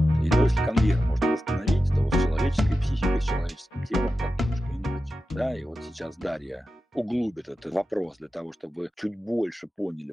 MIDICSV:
0, 0, Header, 1, 6, 480
1, 0, Start_track
1, 0, Tempo, 907990
1, 885, Time_signature, 4, 2, 24, 8
1, 5025, End_track
2, 0, Start_track
2, 0, Title_t, "Clean electric guitar"
2, 0, Program_c, 0, 27
2, 166, Note_on_c, 0, 58, 77
2, 169, Note_on_c, 0, 63, 76
2, 172, Note_on_c, 0, 66, 80
2, 175, Note_on_c, 0, 70, 86
2, 221, Note_off_c, 0, 58, 0
2, 222, Note_off_c, 0, 63, 0
2, 224, Note_off_c, 0, 66, 0
2, 225, Note_off_c, 0, 70, 0
2, 300, Note_on_c, 0, 70, 62
2, 306, Note_on_c, 0, 66, 69
2, 307, Note_on_c, 0, 63, 54
2, 310, Note_on_c, 0, 58, 52
2, 334, Note_off_c, 0, 70, 0
2, 336, Note_off_c, 0, 66, 0
2, 337, Note_off_c, 0, 63, 0
2, 339, Note_off_c, 0, 58, 0
2, 644, Note_on_c, 0, 58, 85
2, 646, Note_on_c, 0, 63, 90
2, 650, Note_on_c, 0, 66, 100
2, 651, Note_on_c, 0, 70, 88
2, 699, Note_off_c, 0, 58, 0
2, 701, Note_off_c, 0, 63, 0
2, 703, Note_off_c, 0, 66, 0
2, 703, Note_off_c, 0, 70, 0
2, 777, Note_on_c, 0, 70, 45
2, 781, Note_on_c, 0, 66, 43
2, 784, Note_on_c, 0, 63, 42
2, 786, Note_on_c, 0, 58, 47
2, 812, Note_off_c, 0, 70, 0
2, 814, Note_off_c, 0, 66, 0
2, 816, Note_off_c, 0, 63, 0
2, 817, Note_off_c, 0, 58, 0
2, 1122, Note_on_c, 0, 58, 89
2, 1124, Note_on_c, 0, 61, 84
2, 1128, Note_on_c, 0, 66, 98
2, 1130, Note_on_c, 0, 70, 85
2, 1179, Note_off_c, 0, 58, 0
2, 1180, Note_off_c, 0, 61, 0
2, 1182, Note_off_c, 0, 66, 0
2, 1183, Note_off_c, 0, 70, 0
2, 1257, Note_on_c, 0, 70, 56
2, 1261, Note_on_c, 0, 66, 57
2, 1264, Note_on_c, 0, 61, 60
2, 1268, Note_on_c, 0, 58, 46
2, 1292, Note_off_c, 0, 70, 0
2, 1294, Note_off_c, 0, 66, 0
2, 1296, Note_off_c, 0, 61, 0
2, 1298, Note_off_c, 0, 58, 0
2, 1600, Note_on_c, 0, 58, 94
2, 1603, Note_on_c, 0, 61, 89
2, 1606, Note_on_c, 0, 66, 86
2, 1609, Note_on_c, 0, 70, 98
2, 1658, Note_off_c, 0, 58, 0
2, 1659, Note_off_c, 0, 61, 0
2, 1661, Note_off_c, 0, 66, 0
2, 1662, Note_off_c, 0, 70, 0
2, 1734, Note_on_c, 0, 70, 70
2, 1739, Note_on_c, 0, 66, 61
2, 1740, Note_on_c, 0, 61, 62
2, 1743, Note_on_c, 0, 58, 56
2, 1770, Note_off_c, 0, 70, 0
2, 1773, Note_off_c, 0, 66, 0
2, 1774, Note_off_c, 0, 61, 0
2, 1775, Note_off_c, 0, 58, 0
2, 2081, Note_on_c, 0, 58, 75
2, 2084, Note_on_c, 0, 61, 76
2, 2087, Note_on_c, 0, 66, 76
2, 2090, Note_on_c, 0, 70, 84
2, 2138, Note_off_c, 0, 58, 0
2, 2140, Note_off_c, 0, 61, 0
2, 2141, Note_off_c, 0, 66, 0
2, 2143, Note_off_c, 0, 70, 0
2, 2218, Note_on_c, 0, 70, 59
2, 2223, Note_on_c, 0, 66, 55
2, 2224, Note_on_c, 0, 61, 48
2, 2227, Note_on_c, 0, 58, 48
2, 2253, Note_off_c, 0, 70, 0
2, 2255, Note_off_c, 0, 66, 0
2, 2256, Note_off_c, 0, 61, 0
2, 2257, Note_off_c, 0, 58, 0
2, 2560, Note_on_c, 0, 58, 93
2, 2564, Note_on_c, 0, 61, 85
2, 2566, Note_on_c, 0, 66, 94
2, 2568, Note_on_c, 0, 70, 103
2, 2618, Note_off_c, 0, 58, 0
2, 2620, Note_off_c, 0, 61, 0
2, 2621, Note_off_c, 0, 66, 0
2, 2622, Note_off_c, 0, 70, 0
2, 2700, Note_on_c, 0, 70, 57
2, 2704, Note_on_c, 0, 66, 49
2, 2707, Note_on_c, 0, 61, 47
2, 2708, Note_on_c, 0, 58, 46
2, 2734, Note_off_c, 0, 70, 0
2, 2736, Note_off_c, 0, 66, 0
2, 2737, Note_off_c, 0, 61, 0
2, 2738, Note_off_c, 0, 58, 0
2, 3044, Note_on_c, 0, 58, 78
2, 3047, Note_on_c, 0, 63, 80
2, 3050, Note_on_c, 0, 66, 86
2, 3052, Note_on_c, 0, 70, 90
2, 3100, Note_off_c, 0, 58, 0
2, 3101, Note_off_c, 0, 63, 0
2, 3103, Note_off_c, 0, 66, 0
2, 3104, Note_off_c, 0, 70, 0
2, 3178, Note_on_c, 0, 70, 64
2, 3182, Note_on_c, 0, 66, 54
2, 3183, Note_on_c, 0, 63, 51
2, 3187, Note_on_c, 0, 58, 53
2, 3213, Note_off_c, 0, 70, 0
2, 3215, Note_off_c, 0, 63, 0
2, 3215, Note_off_c, 0, 66, 0
2, 3217, Note_off_c, 0, 58, 0
2, 3524, Note_on_c, 0, 58, 76
2, 3526, Note_on_c, 0, 63, 93
2, 3530, Note_on_c, 0, 66, 84
2, 3532, Note_on_c, 0, 70, 100
2, 3580, Note_off_c, 0, 58, 0
2, 3581, Note_off_c, 0, 63, 0
2, 3583, Note_off_c, 0, 66, 0
2, 3584, Note_off_c, 0, 70, 0
2, 3660, Note_on_c, 0, 70, 62
2, 3664, Note_on_c, 0, 66, 57
2, 3666, Note_on_c, 0, 63, 50
2, 3668, Note_on_c, 0, 58, 53
2, 3694, Note_off_c, 0, 70, 0
2, 3696, Note_off_c, 0, 66, 0
2, 3697, Note_off_c, 0, 63, 0
2, 3698, Note_off_c, 0, 58, 0
2, 4005, Note_on_c, 0, 58, 80
2, 4006, Note_on_c, 0, 63, 79
2, 4011, Note_on_c, 0, 66, 69
2, 4013, Note_on_c, 0, 70, 75
2, 4060, Note_off_c, 0, 58, 0
2, 4061, Note_off_c, 0, 63, 0
2, 4063, Note_off_c, 0, 66, 0
2, 4064, Note_off_c, 0, 70, 0
2, 4140, Note_on_c, 0, 70, 61
2, 4144, Note_on_c, 0, 66, 57
2, 4147, Note_on_c, 0, 63, 52
2, 4148, Note_on_c, 0, 58, 52
2, 4174, Note_off_c, 0, 70, 0
2, 4176, Note_off_c, 0, 66, 0
2, 4177, Note_off_c, 0, 63, 0
2, 4178, Note_off_c, 0, 58, 0
2, 4480, Note_on_c, 0, 58, 90
2, 4484, Note_on_c, 0, 63, 90
2, 4488, Note_on_c, 0, 66, 86
2, 4490, Note_on_c, 0, 70, 110
2, 4538, Note_off_c, 0, 58, 0
2, 4540, Note_off_c, 0, 63, 0
2, 4542, Note_off_c, 0, 66, 0
2, 4543, Note_off_c, 0, 70, 0
2, 4617, Note_on_c, 0, 70, 51
2, 4620, Note_on_c, 0, 66, 48
2, 4624, Note_on_c, 0, 63, 42
2, 4626, Note_on_c, 0, 58, 43
2, 4653, Note_off_c, 0, 70, 0
2, 4654, Note_off_c, 0, 66, 0
2, 4656, Note_off_c, 0, 63, 0
2, 4657, Note_off_c, 0, 58, 0
2, 5025, End_track
3, 0, Start_track
3, 0, Title_t, "Tonewheel organ"
3, 0, Program_c, 1, 16
3, 64, Note_on_c, 1, 39, 61
3, 64, Note_on_c, 1, 46, 62
3, 112, Note_off_c, 1, 39, 0
3, 113, Note_off_c, 1, 46, 0
3, 167, Note_on_c, 1, 58, 74
3, 170, Note_on_c, 1, 63, 67
3, 172, Note_on_c, 1, 66, 85
3, 231, Note_off_c, 1, 58, 0
3, 232, Note_off_c, 1, 63, 0
3, 233, Note_off_c, 1, 66, 0
3, 304, Note_on_c, 1, 39, 59
3, 304, Note_on_c, 1, 46, 67
3, 352, Note_off_c, 1, 46, 0
3, 353, Note_off_c, 1, 39, 0
3, 542, Note_on_c, 1, 39, 57
3, 542, Note_on_c, 1, 46, 58
3, 592, Note_off_c, 1, 39, 0
3, 592, Note_off_c, 1, 46, 0
3, 646, Note_on_c, 1, 58, 75
3, 648, Note_on_c, 1, 63, 64
3, 648, Note_on_c, 1, 66, 80
3, 710, Note_off_c, 1, 58, 0
3, 712, Note_off_c, 1, 63, 0
3, 712, Note_off_c, 1, 66, 0
3, 785, Note_on_c, 1, 46, 59
3, 787, Note_on_c, 1, 39, 65
3, 833, Note_off_c, 1, 46, 0
3, 834, Note_off_c, 1, 39, 0
3, 1022, Note_on_c, 1, 42, 61
3, 1022, Note_on_c, 1, 49, 57
3, 1072, Note_off_c, 1, 42, 0
3, 1072, Note_off_c, 1, 49, 0
3, 1128, Note_on_c, 1, 58, 70
3, 1129, Note_on_c, 1, 61, 56
3, 1131, Note_on_c, 1, 66, 68
3, 1191, Note_off_c, 1, 58, 0
3, 1192, Note_off_c, 1, 61, 0
3, 1193, Note_off_c, 1, 66, 0
3, 1267, Note_on_c, 1, 42, 59
3, 1267, Note_on_c, 1, 49, 52
3, 1314, Note_off_c, 1, 42, 0
3, 1314, Note_off_c, 1, 49, 0
3, 1506, Note_on_c, 1, 42, 59
3, 1507, Note_on_c, 1, 49, 56
3, 1554, Note_off_c, 1, 42, 0
3, 1554, Note_off_c, 1, 49, 0
3, 1610, Note_on_c, 1, 58, 74
3, 1610, Note_on_c, 1, 61, 64
3, 1612, Note_on_c, 1, 66, 71
3, 1672, Note_off_c, 1, 58, 0
3, 1673, Note_off_c, 1, 61, 0
3, 1674, Note_off_c, 1, 66, 0
3, 1748, Note_on_c, 1, 42, 56
3, 1749, Note_on_c, 1, 49, 51
3, 1794, Note_off_c, 1, 42, 0
3, 1795, Note_off_c, 1, 49, 0
3, 1985, Note_on_c, 1, 42, 59
3, 1987, Note_on_c, 1, 49, 65
3, 2033, Note_off_c, 1, 42, 0
3, 2034, Note_off_c, 1, 49, 0
3, 2084, Note_on_c, 1, 58, 69
3, 2086, Note_on_c, 1, 61, 77
3, 2088, Note_on_c, 1, 66, 88
3, 2149, Note_off_c, 1, 58, 0
3, 2150, Note_off_c, 1, 61, 0
3, 2151, Note_off_c, 1, 66, 0
3, 2222, Note_on_c, 1, 42, 55
3, 2224, Note_on_c, 1, 49, 57
3, 2272, Note_off_c, 1, 42, 0
3, 2272, Note_off_c, 1, 49, 0
3, 2464, Note_on_c, 1, 42, 53
3, 2464, Note_on_c, 1, 49, 63
3, 2513, Note_off_c, 1, 42, 0
3, 2513, Note_off_c, 1, 49, 0
3, 2568, Note_on_c, 1, 58, 73
3, 2570, Note_on_c, 1, 61, 63
3, 2571, Note_on_c, 1, 66, 74
3, 2631, Note_off_c, 1, 58, 0
3, 2632, Note_off_c, 1, 61, 0
3, 2633, Note_off_c, 1, 66, 0
3, 2699, Note_on_c, 1, 42, 60
3, 2703, Note_on_c, 1, 49, 57
3, 2750, Note_off_c, 1, 42, 0
3, 2752, Note_off_c, 1, 49, 0
3, 2938, Note_on_c, 1, 39, 59
3, 2939, Note_on_c, 1, 46, 53
3, 2990, Note_off_c, 1, 39, 0
3, 2990, Note_off_c, 1, 46, 0
3, 3044, Note_on_c, 1, 63, 67
3, 3045, Note_on_c, 1, 58, 66
3, 3048, Note_on_c, 1, 66, 79
3, 3110, Note_off_c, 1, 58, 0
3, 3110, Note_off_c, 1, 63, 0
3, 3111, Note_off_c, 1, 66, 0
3, 3177, Note_on_c, 1, 46, 58
3, 3179, Note_on_c, 1, 39, 58
3, 3229, Note_off_c, 1, 46, 0
3, 3230, Note_off_c, 1, 39, 0
3, 3417, Note_on_c, 1, 46, 53
3, 3418, Note_on_c, 1, 39, 61
3, 3469, Note_off_c, 1, 39, 0
3, 3469, Note_off_c, 1, 46, 0
3, 3522, Note_on_c, 1, 58, 62
3, 3524, Note_on_c, 1, 63, 66
3, 3526, Note_on_c, 1, 66, 73
3, 3589, Note_off_c, 1, 58, 0
3, 3589, Note_off_c, 1, 63, 0
3, 3590, Note_off_c, 1, 66, 0
3, 3660, Note_on_c, 1, 46, 59
3, 3661, Note_on_c, 1, 39, 54
3, 3711, Note_off_c, 1, 39, 0
3, 3711, Note_off_c, 1, 46, 0
3, 3902, Note_on_c, 1, 46, 63
3, 3904, Note_on_c, 1, 39, 57
3, 3952, Note_off_c, 1, 46, 0
3, 3953, Note_off_c, 1, 39, 0
3, 4008, Note_on_c, 1, 58, 77
3, 4010, Note_on_c, 1, 63, 72
3, 4010, Note_on_c, 1, 66, 84
3, 4072, Note_off_c, 1, 58, 0
3, 4073, Note_off_c, 1, 63, 0
3, 4073, Note_off_c, 1, 66, 0
3, 4146, Note_on_c, 1, 39, 58
3, 4148, Note_on_c, 1, 46, 56
3, 4194, Note_off_c, 1, 39, 0
3, 4195, Note_off_c, 1, 46, 0
3, 4386, Note_on_c, 1, 46, 50
3, 4387, Note_on_c, 1, 39, 51
3, 4434, Note_off_c, 1, 39, 0
3, 4434, Note_off_c, 1, 46, 0
3, 4489, Note_on_c, 1, 58, 69
3, 4491, Note_on_c, 1, 63, 64
3, 4492, Note_on_c, 1, 66, 74
3, 4552, Note_off_c, 1, 58, 0
3, 4553, Note_off_c, 1, 63, 0
3, 4554, Note_off_c, 1, 66, 0
3, 4625, Note_on_c, 1, 39, 60
3, 4625, Note_on_c, 1, 46, 58
3, 4673, Note_off_c, 1, 39, 0
3, 4673, Note_off_c, 1, 46, 0
3, 5025, End_track
4, 0, Start_track
4, 0, Title_t, "Clean electric guitar"
4, 0, Program_c, 2, 27
4, 0, Note_on_c, 2, 51, 77
4, 70, Note_off_c, 2, 51, 0
4, 164, Note_on_c, 2, 46, 69
4, 246, Note_off_c, 2, 46, 0
4, 405, Note_on_c, 2, 46, 84
4, 549, Note_off_c, 2, 46, 0
4, 884, Note_on_c, 2, 42, 72
4, 1028, Note_off_c, 2, 42, 0
4, 1125, Note_on_c, 2, 41, 78
4, 1269, Note_off_c, 2, 41, 0
4, 1368, Note_on_c, 2, 44, 82
4, 1511, Note_off_c, 2, 44, 0
4, 1604, Note_on_c, 2, 42, 72
4, 1749, Note_off_c, 2, 42, 0
4, 2084, Note_on_c, 2, 42, 82
4, 2228, Note_off_c, 2, 42, 0
4, 2325, Note_on_c, 2, 46, 89
4, 2469, Note_off_c, 2, 46, 0
4, 2564, Note_on_c, 2, 49, 76
4, 2646, Note_off_c, 2, 49, 0
4, 2804, Note_on_c, 2, 51, 85
4, 2948, Note_off_c, 2, 51, 0
4, 3283, Note_on_c, 2, 49, 74
4, 3428, Note_off_c, 2, 49, 0
4, 3763, Note_on_c, 2, 51, 92
4, 3908, Note_off_c, 2, 51, 0
4, 4004, Note_on_c, 2, 46, 77
4, 4086, Note_off_c, 2, 46, 0
4, 4244, Note_on_c, 2, 46, 77
4, 4389, Note_off_c, 2, 46, 0
4, 5025, End_track
5, 0, Start_track
5, 0, Title_t, "Fingered electric bass"
5, 0, Program_c, 3, 33
5, 0, Note_on_c, 3, 39, 103
5, 150, Note_off_c, 3, 39, 0
5, 173, Note_on_c, 3, 34, 93
5, 294, Note_off_c, 3, 34, 0
5, 408, Note_on_c, 3, 34, 92
5, 627, Note_off_c, 3, 34, 0
5, 891, Note_on_c, 3, 30, 116
5, 1109, Note_off_c, 3, 30, 0
5, 1132, Note_on_c, 3, 29, 91
5, 1349, Note_off_c, 3, 29, 0
5, 1367, Note_on_c, 3, 32, 106
5, 1587, Note_off_c, 3, 32, 0
5, 1612, Note_on_c, 3, 30, 80
5, 1829, Note_off_c, 3, 30, 0
5, 2091, Note_on_c, 3, 30, 88
5, 2309, Note_off_c, 3, 30, 0
5, 2324, Note_on_c, 3, 34, 98
5, 2545, Note_off_c, 3, 34, 0
5, 2569, Note_on_c, 3, 37, 93
5, 2691, Note_off_c, 3, 37, 0
5, 2808, Note_on_c, 3, 39, 114
5, 3266, Note_off_c, 3, 39, 0
5, 3286, Note_on_c, 3, 37, 92
5, 3506, Note_off_c, 3, 37, 0
5, 3770, Note_on_c, 3, 39, 115
5, 3988, Note_off_c, 3, 39, 0
5, 4010, Note_on_c, 3, 34, 88
5, 4132, Note_off_c, 3, 34, 0
5, 4247, Note_on_c, 3, 34, 84
5, 4467, Note_off_c, 3, 34, 0
5, 5025, End_track
6, 0, Start_track
6, 0, Title_t, "Drums"
6, 169, Note_on_c, 9, 42, 97
6, 172, Note_on_c, 9, 37, 57
6, 222, Note_off_c, 9, 42, 0
6, 225, Note_off_c, 9, 37, 0
6, 300, Note_on_c, 9, 42, 51
6, 353, Note_off_c, 9, 42, 0
6, 406, Note_on_c, 9, 36, 96
6, 410, Note_on_c, 9, 37, 99
6, 410, Note_on_c, 9, 42, 82
6, 459, Note_off_c, 9, 36, 0
6, 463, Note_off_c, 9, 37, 0
6, 463, Note_off_c, 9, 42, 0
6, 645, Note_on_c, 9, 42, 65
6, 698, Note_off_c, 9, 42, 0
6, 782, Note_on_c, 9, 42, 52
6, 835, Note_off_c, 9, 42, 0
6, 887, Note_on_c, 9, 42, 104
6, 940, Note_off_c, 9, 42, 0
6, 1129, Note_on_c, 9, 42, 77
6, 1182, Note_off_c, 9, 42, 0
6, 1264, Note_on_c, 9, 42, 50
6, 1317, Note_off_c, 9, 42, 0
6, 1365, Note_on_c, 9, 36, 106
6, 1367, Note_on_c, 9, 42, 106
6, 1370, Note_on_c, 9, 37, 120
6, 1418, Note_off_c, 9, 36, 0
6, 1420, Note_off_c, 9, 42, 0
6, 1423, Note_off_c, 9, 37, 0
6, 1603, Note_on_c, 9, 42, 77
6, 1656, Note_off_c, 9, 42, 0
6, 1740, Note_on_c, 9, 42, 49
6, 1792, Note_off_c, 9, 42, 0
6, 1845, Note_on_c, 9, 42, 83
6, 1898, Note_off_c, 9, 42, 0
6, 2085, Note_on_c, 9, 42, 79
6, 2088, Note_on_c, 9, 37, 59
6, 2138, Note_off_c, 9, 42, 0
6, 2141, Note_off_c, 9, 37, 0
6, 2214, Note_on_c, 9, 42, 49
6, 2266, Note_off_c, 9, 42, 0
6, 2322, Note_on_c, 9, 36, 97
6, 2323, Note_on_c, 9, 37, 110
6, 2323, Note_on_c, 9, 42, 80
6, 2375, Note_off_c, 9, 36, 0
6, 2376, Note_off_c, 9, 37, 0
6, 2376, Note_off_c, 9, 42, 0
6, 2562, Note_on_c, 9, 42, 76
6, 2615, Note_off_c, 9, 42, 0
6, 2698, Note_on_c, 9, 42, 49
6, 2751, Note_off_c, 9, 42, 0
6, 2802, Note_on_c, 9, 42, 88
6, 2855, Note_off_c, 9, 42, 0
6, 3043, Note_on_c, 9, 42, 86
6, 3096, Note_off_c, 9, 42, 0
6, 3177, Note_on_c, 9, 42, 47
6, 3229, Note_off_c, 9, 42, 0
6, 3283, Note_on_c, 9, 42, 95
6, 3284, Note_on_c, 9, 36, 109
6, 3286, Note_on_c, 9, 37, 99
6, 3336, Note_off_c, 9, 36, 0
6, 3336, Note_off_c, 9, 42, 0
6, 3339, Note_off_c, 9, 37, 0
6, 3523, Note_on_c, 9, 46, 50
6, 3576, Note_off_c, 9, 46, 0
6, 3662, Note_on_c, 9, 42, 43
6, 3715, Note_off_c, 9, 42, 0
6, 3764, Note_on_c, 9, 42, 75
6, 3817, Note_off_c, 9, 42, 0
6, 4008, Note_on_c, 9, 42, 85
6, 4011, Note_on_c, 9, 37, 64
6, 4061, Note_off_c, 9, 42, 0
6, 4064, Note_off_c, 9, 37, 0
6, 4139, Note_on_c, 9, 42, 44
6, 4192, Note_off_c, 9, 42, 0
6, 4245, Note_on_c, 9, 36, 103
6, 4249, Note_on_c, 9, 37, 100
6, 4249, Note_on_c, 9, 42, 74
6, 4298, Note_off_c, 9, 36, 0
6, 4302, Note_off_c, 9, 37, 0
6, 4302, Note_off_c, 9, 42, 0
6, 4486, Note_on_c, 9, 46, 73
6, 4539, Note_off_c, 9, 46, 0
6, 4621, Note_on_c, 9, 42, 52
6, 4674, Note_off_c, 9, 42, 0
6, 5025, End_track
0, 0, End_of_file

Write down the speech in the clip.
И, ну, если конвейер можно восстановить, то с человеческой психикой, с человеческим телом как немножко иначе. Да, и вот сейчас Дарья углубит этот вопрос для того, чтобы вы чуть больше поняли